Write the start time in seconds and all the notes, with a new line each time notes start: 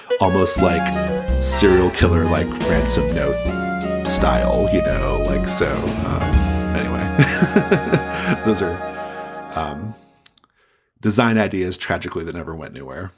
0.10 B4
0.24 C#5
0.56 D#2 D#3 F#3 G#3 C#4 F4 F#4 F5, kick, open hi-hat
0.79 C#5 F5 G#5
0.92 D#3 G#3 C#4 F#4 D#5, closed hi-hat
1.08 B4
1.16 muted upright bass stroke
1.20 C5
1.28 C2 C3 G3 A#3 E4, kick, open hi-hat
1.52 G4 C5 E5 A#5
1.63 C3 G3 A#3 E4, closed hi-hat
1.67 G4
1.88 muted upright bass stroke, open hi-hat
1.99 F2 F3 G#3 B3 D#4 F4 G#4, kick, open hi-hat
2.03 G#4
2.24 F4 B4 D#5 G#5
2.37 F3 B3 D#4 G#4 A#4, closed hi-hat
2.48 D#2
2.60 A1 G#4 B4 D5 A#5, snare, ride
2.73 A#1 A#2 G#3 B3 D4
2.98 B4
3.09 A#2 G#3 B3 D4 D5, closed hi-hat
3.33 open hi-hat
3.44 D#2 D#3 F#3 G#3 C#4 F4 F#4, kick, open hi-hat
3.48 F5
3.81 D#3 G#3 C#4 F#4 D#5, closed hi-hat
4.04 F#3 G#3 C#4 D#4 F#4 C#5 F5 G#5
4.17 A#1 D#3 G#3 C#4 F#4 D#5, kick, open hi-hat
4.53 D#3 G#3 C#4 F#4, closed hi-hat
4.89 F#1 D#3 G#3 C#4 F#4, kick, open hi-hat
5.25 D#3 F#3 G#3 C#4 F4 F#4, closed hi-hat
5.48 F#4 C#5 F5 G#5, muted upright bass stroke
5.61 A#1 D#3 G#3 C#4 F#4, snare
5.74 snare
5.86 snare
5.97 D#3 G#3 C#4 F#4, floor tom
6.09 floor tom
6.20 D#2 F#4 C#5 F5 G#5, floor tom
6.27 D#3
6.32 D#2 F#3 G#3 F#4 C#5 D#5 F5 G#5, kick, crash
6.36 G#3 C#4 A#4
6.42 C#4
6.47 F5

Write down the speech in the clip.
almost like, serial killer like ransom note style, you know, like so. Um, anyway, those are um, design ideas tragically that never went anywhere.